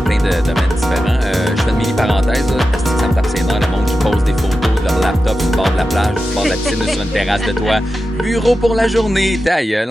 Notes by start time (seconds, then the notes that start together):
Already playing: D#3 G#3 B3 F#4 A#4
0.06 G#1 B3 D#4 F#4 A#4, kick, cross-stick, high conga, low conga, cabasa
0.19 closed hi-hat, mid tom, djembe tone
0.31 kick, open hi-hat, djembe slap, muted conga, cabasa
0.45 closed hi-hat, high conga, djembe tone, low conga, cabasa
0.57 B1, kick, clap, cabasa
0.70 cross-stick, closed hi-hat, muted conga, djembe tone
0.82 B3 D#4 F#4 A#4, open hi-hat, high conga, cabasa
0.96 closed hi-hat, djembe slap, djembe tone, cabasa
1.07 kick, muted conga, high conga, cabasa
1.21 open hi-hat, djembe tone
1.33 G#2, open hi-hat, djembe slap, high conga, cabasa
1.46 cross-stick, closed hi-hat, muted conga, djembe slap, djembe tone, cabasa
1.58 B3 D#4 F#4 A#4, kick, clap, cabasa
1.72 mid tom, djembe tone
1.83 open hi-hat, muted conga, cabasa
1.97 closed hi-hat, djembe tone, low conga, cabasa
2.09 G#1 B3 D#4 F#4 A#4, kick, cross-stick, high conga, low conga, cabasa
2.22 closed hi-hat, djembe tone
2.35 open hi-hat, muted conga, cabasa
2.48 closed hi-hat, high conga, djembe tone, low conga, cabasa
2.60 B1, kick, clap, cabasa
2.73 cross-stick, clap, closed hi-hat, muted conga, djembe tone
2.85 B3 D#4 F#4 A#4, open hi-hat, high conga, cabasa
2.99 closed hi-hat, djembe slap, djembe tone, cabasa
3.10 kick, muted conga, high conga, cabasa
3.24 closed hi-hat, djembe slap, djembe tone
3.36 A#1, open hi-hat, high conga, cabasa
3.49 cross-stick, closed hi-hat, muted conga, djembe tone, low conga, cabasa
3.61 B3 D#4 F#4 A#4, kick, clap, mid tom, cabasa
3.75 djembe tone
3.86 open hi-hat, muted conga, high conga, cabasa
4.00 closed hi-hat, mid tom, djembe slap, djembe tone, cabasa
4.12 G#1 B3 D#4 F#4 A#4, kick, cross-stick, high conga, low conga, cabasa
4.26 closed hi-hat, mid tom, djembe tone, cabasa
4.38 kick, open hi-hat, djembe slap, muted conga, cabasa
4.51 clap, closed hi-hat, high conga, djembe tone, low conga, cabasa
4.63 B1, kick, clap, cabasa
4.77 cross-stick, closed hi-hat, muted conga, djembe tone
4.89 B3 D#4 F#4 A#4, open hi-hat, high conga, cabasa
5.02 closed hi-hat, djembe slap, djembe tone, cabasa
5.14 kick, muted conga, high conga, cabasa
5.28 open hi-hat, djembe tone, cabasa
5.39 G#1, open hi-hat, djembe slap, high conga, cabasa
5.53 cross-stick, closed hi-hat, djembe slap, muted conga, djembe tone, cabasa
5.65 B3 D#4 F#4 A#4, kick, clap, high tom, cabasa
5.78 closed hi-hat, mid tom, high tom, djembe tone
5.90 D#2, open hi-hat, muted conga, cabasa
6.04 closed hi-hat, mid tom, djembe tone, low conga, cabasa
6.16 G#1 D#3 G#3 B3 D#4 F#4 A#4 A#5, cross-stick, downlifter
6.42 open hi-hat
6.81 cross-stick
6.93 open hi-hat
7.43 open hi-hat
7.57 cross-stick
7.94 open hi-hat
8.20 cross-stick
8.45 open hi-hat
8.84 cross-stick
8.96 open hi-hat
9.35 open hi-hat